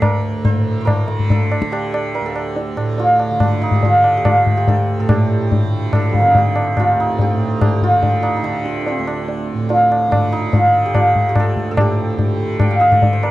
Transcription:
Already playing: D2 A2 D3 G4
0.02 A#4, tabla na, tabla ge
0.45 C5, tabla tin, tabla ge
0.54 A2
0.81 C5
0.85 A#4, tabla na, tabla ge
1.07 D3, tabla te
1.19 tabla ge
1.30 A4, tabla tin, tabla ge
1.52 tabla na
1.62 D3, tabla ke
1.72 G4, tabla na
1.94 tabla na
2.15 A#4, tabla tin
2.21 D2
2.26 A4
2.36 tabla na
2.56 tabla tin
2.77 A2, tabla na
2.98 F4, tabla tin
3.20 tabla na
3.31 D3
3.40 D4, tabla na, tabla ge
3.62 D#4, tabla te
3.71 G4, tabla ge
3.83 F4, tabla tin, tabla ge
3.88 D3
4.04 tabla na
4.17 G4
4.25 F4, tabla na, tabla ge
4.44 D2, tabla ge
4.57 G4
4.68 A4, tabla tin, tabla ge
4.99 A2 A4
5.09 A2 G4, tabla na, tabla ge
5.52 tabla tin, tabla ge
5.64 D3
5.93 A4, tabla na, tabla ge
6.09 F3 G3
6.14 A3, tabla ge
6.19 D3 A#3 C4
6.27 D4 D#4
6.33 F4, tabla tin, tabla ge
6.38 G4
6.56 tabla na
6.77 D2 F4, tabla na, tabla ge
7.00 D#4
7.19 G4, tabla tin, tabla ge
7.33 A2
7.61 G4, tabla na, tabla ge
7.82 F4, tabla ge
7.89 D3
8.03 tabla tin, tabla ge
8.23 D#4, tabla na
8.36 D#4
8.42 D3 D4, tabla te
8.66 tabla te
8.81 D4
8.87 C4, tabla tin
8.99 D2
9.08 D4, tabla na
9.28 tabla tin
9.54 A2
9.69 F4, tabla tin
9.92 tabla na
10.07 D3 D4
10.12 tabla na, tabla ge
10.32 D#4, tabla te
10.53 F4, tabla tin, tabla ge
10.63 D3
10.86 G4
10.95 F4, tabla na, tabla ge
11.15 D2, tabla ge
11.29 G4
11.36 tabla na, tabla ge
11.40 A4
11.56 tabla ge
11.71 A2 A4
11.77 G4, tabla na, tabla ge
12.19 tabla tin, tabla ge
12.27 D3
12.60 G5, tabla na, tabla ge
12.71 F5
12.80 D3 D#5, tabla te
12.92 D5, tabla ge
13.02 tabla tin, tabla ge
13.13 C5
13.23 A#4, tabla na

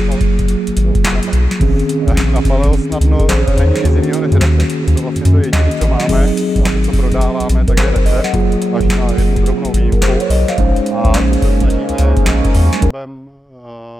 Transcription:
Already playing: F#1 F#3 A#3 F4 G#4
0.12 closed hi-hat
0.21 kick, closed hi-hat
0.39 F#1, kick, closed hi-hat
0.48 closed hi-hat
0.67 G#1, closed hi-hat
0.77 G#1, closed hi-hat
0.95 kick, closed hi-hat
1.05 F#1, snare, clap, closed hi-hat
1.23 closed hi-hat
1.33 B1, closed hi-hat
1.51 snare, closed hi-hat
1.60 A#1 D#3 C4 C#4 G#4, kick, closed hi-hat
1.79 closed hi-hat
1.89 closed hi-hat
2.07 C#2, kick, closed hi-hat
2.17 A#1, snare, clap, closed hi-hat
2.36 closed hi-hat
2.45 kick, closed hi-hat
2.63 A#1, kick, closed hi-hat
2.73 closed hi-hat
2.91 C#2, closed hi-hat
3.01 C#2, closed hi-hat
3.19 G#4, kick, closed hi-hat
3.29 A#1 C5, snare, clap, closed hi-hat
3.47 C#5, kick, closed hi-hat
3.57 E2 C5, closed hi-hat
3.75 G#4, snare, closed hi-hat
3.83 D#2 D#3 A#3 C#4 F#4, closed hi-hat
4.03 closed hi-hat
4.13 closed hi-hat
4.32 F#2, closed hi-hat
4.41 D#2, snare, clap, closed hi-hat
4.60 snare, closed hi-hat
4.70 closed hi-hat
4.88 D#2, closed hi-hat
4.97 closed hi-hat
5.16 F#2, closed hi-hat
5.25 F#2, closed hi-hat
5.44 closed hi-hat
5.53 D#2 D#5, snare, clap, closed hi-hat
5.71 closed hi-hat
5.81 A1, closed hi-hat
6.00 snare, closed hi-hat
6.07 G#1 F#3 C4 D#4 G#4, kick, closed hi-hat, crash
6.28 closed hi-hat
6.37 closed hi-hat
6.56 A#1, kick, closed hi-hat
6.65 G#1, snare, clap, closed hi-hat
6.84 closed hi-hat
6.93 kick, open hi-hat
7.12 G#1, kick, closed hi-hat
7.21 closed hi-hat
7.40 A#1, closed hi-hat
7.49 A#1, closed hi-hat
7.68 A#4, kick, closed hi-hat
7.77 G#1 C5, snare, clap, closed hi-hat
7.96 kick, closed hi-hat
8.05 G1 D#5, open hi-hat
8.24 F#5, snare, closed hi-hat
8.33 F#1 F#3 A#3 F4 G#4, kick, closed hi-hat
8.52 closed hi-hat
8.62 closed hi-hat
8.80 G#1, kick, closed hi-hat
8.90 F#1, snare, clap, closed hi-hat
9.09 closed hi-hat
9.18 kick, open hi-hat
9.36 F#1, kick, closed hi-hat
9.46 closed hi-hat
9.65 G#1, closed hi-hat
9.74 G#1, closed hi-hat
9.92 A#4, kick, closed hi-hat
10.02 F#1 C5, snare, clap, closed hi-hat
10.20 C#5, closed hi-hat
10.30 B1 D#5, open hi-hat
10.48 F5, snare, closed hi-hat
10.58 A#1 G#3 A#3 C#4 D#4 C5, kick, closed hi-hat
10.76 closed hi-hat
10.86 closed hi-hat
11.05 C#2, kick, closed hi-hat
11.14 A#1, snare, clap, closed hi-hat
11.33 closed hi-hat
11.42 kick, open hi-hat
11.60 A#1, kick, closed hi-hat
11.70 closed hi-hat
11.89 C#2, closed hi-hat
11.98 C#2, closed hi-hat
12.17 kick, closed hi-hat
12.26 A#1, snare, clap, closed hi-hat
12.45 kick, closed hi-hat
12.55 E2, open hi-hat
12.73 snare, closed hi-hat
12.81 D#2 D#3 F#3 C#4 D#4 F#4 A#4, kick, closed hi-hat

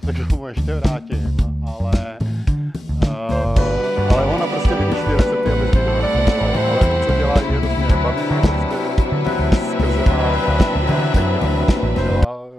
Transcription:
0.03 E2, open hi-hat, muted conga
0.30 kick, closed hi-hat
0.57 D2, open hi-hat, muted conga, low conga
0.84 D3, kick, snare, closed hi-hat, high conga
1.12 D2, open hi-hat, high conga
1.25 C#2, high conga
1.39 D2, kick, closed hi-hat, muted conga
1.67 open hi-hat
1.80 F#2
1.92 kick, snare, closed hi-hat, high conga
2.20 A2, open hi-hat, muted conga, low conga
2.47 D3, kick, closed hi-hat
2.75 open hi-hat, muted conga, low conga
2.89 D2
3.01 D3, kick, snare, closed hi-hat, high conga
3.29 D2 C5, snare, open hi-hat, high conga
3.42 F#1, high conga
3.56 G1 D3 G3 B3 D4 F#4 G4 B4 D5 F#5, kick, crash, muted conga
3.84 open hi-hat
3.96 G2 G3 A#3 D4 F#4 D5
4.04 B3
4.10 G1, kick, snare, closed hi-hat, high conga
4.38 open hi-hat, muted conga
4.65 G4, muted picked electric bass stroke, kick, closed hi-hat
4.80 G2
4.91 G3 B3 D4 F#4 B4, open hi-hat, muted conga, low conga
5.07 G1
5.19 kick, snare, closed hi-hat, high conga
5.45 A1 C3 A3 C4 E4 G4 A4 C5 F#5, open hi-hat, high conga
5.73 A1 C5, kick, closed hi-hat, muted conga
5.86 A3 C4 E4 G4 A4
6.01 D5, open hi-hat
6.15 C2
6.27 kick, snare, closed hi-hat, high conga
6.41 A1
6.54 A2 A3 C4 E4 G4 C5, open hi-hat, low conga
6.81 E2, kick, closed hi-hat
7.08 C2, open hi-hat, muted conga, low conga
7.36 kick, snare, closed hi-hat, high conga
7.50 C2
7.63 C2, open hi-hat, high conga
7.77 C#2
7.89 D2 F#3 C4 D4 E4 B4, kick, closed hi-hat, muted conga
8.17 open hi-hat
8.29 D3 F#3 C4 D4 E4 F#4
8.43 D2, kick, snare, closed hi-hat, high conga
8.70 open hi-hat, muted conga
8.98 C4 B4 E5, muted picked electric bass stroke, kick, closed hi-hat
9.12 D3
9.25 F#3 C4 D4 E4 B4, open hi-hat, muted conga, low conga
9.39 D2
9.52 kick, snare, closed hi-hat, high conga
9.80 C#2, open hi-hat, high conga
10.06 D2 F#3 C4 D4 E4 B4, kick, closed hi-hat, muted conga
10.19 F#3 C4 D4 E4 A#4
10.27 B4
10.34 open hi-hat
10.48 D2
10.59 kick, snare, closed hi-hat, high conga
10.76 D2
10.87 D3 F#3 C4 D4 E4 B4, open hi-hat, muted conga, low conga
11.14 F#2, kick, closed hi-hat
11.41 D2, open hi-hat, muted conga, low conga
11.68 kick, snare, closed hi-hat, high conga
11.83 A1
11.96 F1 C5, snare, open hi-hat, high conga
12.10 F#1
12.22 G3

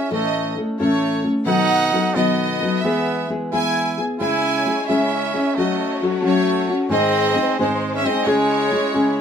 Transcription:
Already playing: C#4 E4 G#4 E5
0.11 A2 E3 A3 C#4 E4 A4 D#5
0.57 A3 C#4 E4 A4
0.80 A2 E3 A3 C#4 E4 A4 C#5
1.24 A3 C#4 E4 A4
1.45 B2 D#3 F#3 B3 D#4 A4 F#5
1.93 F#3 B3 D#4 A4
2.15 B2 D#3 F#3 B3 D#4 A4 D#5
2.61 F#3 B3 D#4 A4
2.81 E3 G#3 B3 E5
2.85 E4 G#4
3.29 G#3 B3 E4 G#4
3.53 E3 G#3 B3 E4 G#4 G#5
3.98 B3 E4 G#4
4.20 C#3 G#3 C#4 E4 G#4 C#5 G#5
4.66 G#3 C#4 E4 G#4
4.88 C#3 G#3 C#4 E4 G#4 E5
5.34 C#4 E4 G#4
5.55 F#3 A3 C#4 F#4 A4 C#5 D#5
6.02 F#3 C#4 F#4 A4
6.22 F#3 A3 C#4 F#4 A4
6.26 C#5
6.68 C#4 F#4 A4
6.89 G#2 D#3 G#3 C4 D#4 G#4 C5 D#5
7.34 G#3 C4 D#4 G#4
7.59 G#2 D#3 G#3 C4 D#4 G#4 C5
7.95 C#4 E5
8.05 G#3 C4 D#4 G#4 D#5
8.26 C#3 G#3 C#4 E4 G#4 C#5
8.71 G#3 C#4 E4 G#4
8.94 C#3 G#3 C#4 E4 G#4

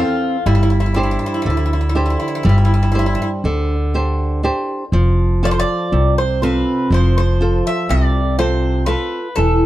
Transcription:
Already playing: C4 F4 A4 C5 E5
0.46 G1 G3 E4
0.55 E4
0.63 E4
0.70 E4
0.80 E4
0.86 E4
0.94 D4 E4 G4 C5
1.03 E4
1.11 E4
1.19 E4
1.26 E4
1.34 E4
1.42 D2 E4
1.46 D3 E4
1.57 E4
1.66 E4
1.73 E4
1.81 E4
1.89 E4
1.95 D4 E4 G4 C5
2.06 E4
2.10 E4
2.20 E4
2.28 E4
2.35 E4
2.43 G1 G3 E4
2.49 E4
2.58 E4
2.65 E4
2.74 E4
2.83 E4
2.92 D4 E4 G4 C5
2.99 E4
3.06 E4
3.15 E4
3.22 E4
3.44 D2 D3
3.94 D4 G4 C5
4.43 D4 G4 C5
4.92 F1 F3
5.43 F4 A4 C5 D5
5.51 C5
5.59 D5
5.92 C2 C3
6.18 C5
6.42 C4 F4 A4 B4
6.90 F1 F3 C5
7.18 C5
7.41 F4 A4 C5
7.67 E5
7.89 C2 C3 D5
8.39 C4 F4 A4 C5
8.86 F4 A4 B4
9.36 E1 E3 A4

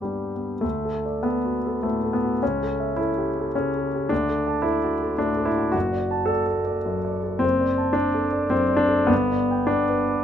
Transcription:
Already playing: G2 G3 B3 G4
0.02 G3 D4
0.35 B3
0.61 D2 A3
0.85 A4
1.05 D5
1.23 B3 A4
1.46 F#4
1.67 A4
1.83 A2 A3
2.03 A4
2.13 B3
2.24 F#4
2.43 C#2 C#4
2.63 A4
2.80 E5
2.96 E4 A4
3.18 G4
3.40 A4
3.55 C#3 C#4
3.77 A4
3.95 G4
4.09 D2 D4
4.29 A4
4.47 A5
4.62 E4 A4
4.84 F#4
5.01 A4
5.18 A2 D4
5.37 A4
5.45 E4
5.56 F#4
5.72 F#1 F#4
5.92 D5
6.11 A5
6.26 A4 D5
6.46 A4
6.65 D5
6.86 F#2
7.05 D5
7.24 A4
7.39 F#1 C4
7.61 D5
7.78 A5
7.93 D4 D5
8.14 A4
8.33 D5
8.50 F#2 C4
8.69 D5
8.77 D4
8.89 A4
9.07 G1 B3
9.31 D5
9.51 G5
9.67 D4 D5
9.89 B4
10.09 D5

